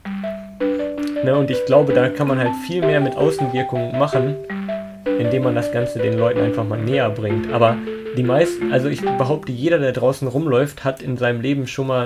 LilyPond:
\new Staff \with { instrumentName = "Marimba" } { \time 12/8 \key g \mixolydian \tempo 4. = 107 << { r8 e''4 b'8 d''4 d''8 d''4 b'8 b'4~ | b'8 a''4 e''8 g''4 g''8 g''4 e''8 e''4~ | e''8 e''4 b'8 d''4 d''8 d''4 b'8 b'4~ | b'8 b'4 f'8 a'4 a'8 a'4 f'8 f'4~ |
f'8 r1 r4. | } \\ { g4 r8 d'4 d'4 r8 b'4 d'4 | c'4 r8 g'4 g'4 r8 e''4 g'4 | g4 r8 d'4 d'4 r8 b'4 d'4 | d4 r8 a4 a4 r8 f'4 a4 |
<g g' g''>1. | } >> }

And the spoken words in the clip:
Ne, und ich glaube, da kann man halt viel mehr mit Außenwirkungen machen, indem man das Ganze den Leuten einfach mal näher bringt. Aber die meisten, also ich behaupte, jeder, der draußen rumläuft, hat in seinem Leben schon mal